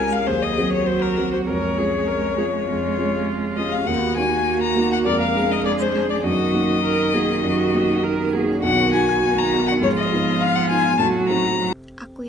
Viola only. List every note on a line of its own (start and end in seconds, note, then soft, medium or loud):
0.00 0.29 A#4 soft
0.28 0.87 G#4 soft
0.88 1.49 F#4 soft
1.47 1.79 A#4 medium
1.78 2.09 G#4 soft
2.07 2.37 A#4 soft
2.37 2.45 G#4 soft
2.67 3.84 F4 medium
3.86 5.08 F#4 medium
5.06 5.67 A#4 medium
5.65 6.26 G#4 soft
6.24 6.84 F#4 medium
6.84 7.16 A#4 medium
7.14 7.43 G#4 medium
7.43 8.05 F#4 medium
8.04 8.35 A#4 medium
8.33 8.62 G#4 medium
8.63 9.79 F#4 medium
9.82 10.97 F4 medium
10.99 11.57 F#4 medium
11.60 11.73 F#4 medium